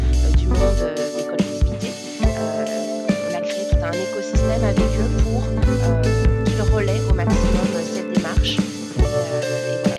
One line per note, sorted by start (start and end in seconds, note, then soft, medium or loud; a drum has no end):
0.00 0.51 B1 medium
0.00 0.48 B3 medium
0.00 9.96 D4 medium
0.00 0.54 F#4 medium
0.00 0.57 A4 medium
0.00 0.52 E5 medium
0.00 2.25 F#5 medium
0.13 open hi-hat medium
0.34 kick medium
0.51 2.17 B3 medium
0.51 2.18 F#4 medium
0.51 open hi-hat medium
0.56 0.75 F#1 medium
0.56 2.20 A4 medium
0.56 2.21 D5 loud
0.77 closed hi-hat soft
0.97 open hi-hat medium
1.19 closed hi-hat soft
1.39 snare loud
1.39 open hi-hat medium
1.61 kick medium
1.81 snare soft
1.81 open hi-hat medium
2.19 4.28 A3 medium
2.19 4.29 G4 medium
2.19 3.10 E5 loud
2.19 open hi-hat medium
2.24 4.31 A4 medium
2.24 kick medium
2.29 4.32 C5 medium
2.67 open hi-hat medium
3.09 3.89 D5 medium
3.09 snare loud
3.09 open hi-hat medium
3.30 closed hi-hat soft
3.50 open hi-hat medium
3.72 kick medium
3.93 5.63 C5 medium
3.93 open hi-hat medium
4.33 4.72 A1 medium
4.33 4.71 A3 medium
4.33 4.72 G4 medium
4.33 4.73 A4 medium
4.33 kick medium
4.33 open hi-hat medium
4.38 4.73 C5 medium
4.76 5.58 A1 medium
4.76 5.56 A3 medium
4.76 5.57 G4 medium
4.76 5.57 A4 medium
4.76 snare loud
4.76 open hi-hat medium
4.80 5.58 C5 medium
5.19 kick medium
5.19 open hi-hat medium
5.58 7.24 A3 medium
5.58 7.25 G4 medium
5.62 6.22 A1 medium
5.62 6.06 B4 medium
5.62 7.27 B4 medium
5.62 kick loud
5.62 open hi-hat medium
5.67 7.28 C4 medium
5.84 closed hi-hat soft
6.03 8.54 A4 medium
6.03 open hi-hat medium
6.25 7.26 A1 medium
6.25 kick medium
6.46 snare loud
6.46 open hi-hat medium
6.68 kick medium
6.88 open hi-hat medium
7.10 kick medium
7.27 8.93 A3 loud
7.27 8.94 G4 medium
7.27 open hi-hat medium
7.32 7.50 E1 medium
7.32 8.96 B4 medium
7.32 snare medium
7.36 8.97 C5 loud
7.41 snare medium
7.41 open hi-hat medium
7.52 snare medium
7.52 open hi-hat medium
7.63 snare medium
7.63 open hi-hat medium
7.73 open hi-hat medium
7.95 closed hi-hat soft
8.15 snare loud
8.15 open hi-hat medium
8.37 kick medium
8.57 snare loud
8.57 open hi-hat medium
8.96 9.96 B2 medium
8.96 9.96 F#4 medium
8.96 kick loud
8.96 open hi-hat medium
9.02 9.96 A4 medium
9.02 9.96 D5 medium
9.42 9.96 C5 loud
9.42 open hi-hat medium
9.84 snare medium
9.84 open hi-hat medium